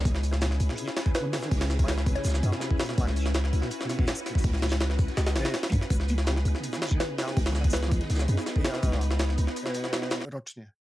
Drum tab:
HH |o---o-x-o---o---o---o---o---o---|o-o---o-o---o-x-o---o---o---o---|o---o-x-o---o---o---o---o---o---|o---o-o-o---o-x-o-o-o-o-o-o-o---|
SH |x---x---x---x---x---x---x---x---|----x---x---x---xxx-x---x---x---|x---x---x---x---x---x---x---x---|----x---x---x---x---x-------x---|
SD |--o---o-o-o---o---o-o---o---o-o-|--o-o---o-o---o-ooo---o-o---o-o-|--o---o-o-o---o---o-o---o---o-o-|--o-o-o-o-o---o-o-o-o-o-o-o---o-|
BD |o---------------------o---------|o-----o-----o-------------o-----|o---------------------o-------o-|o-----------o---------------o---|

HH |o---o-x-o---o---o---o---o---o---|o-o---o-o---o-x-o---o---o---o---|o---o-x-o---o---o---o---o---o---|
SH |x---x---x---x---x---x---x---x---|----x---x---x---xxx-x---x---x---|x---x---x---x---x---x---x---x---|
SD |--o---o-o-o---o---o-o---o---o-o-|--o-o---o-o---o-ooo---o-o---o-o-|--o---o-o-o---o---o-o-o-o-o-o-o-|
BD |o---------------------o---------|o-----o-----o-------------o-----|o-------------------------------|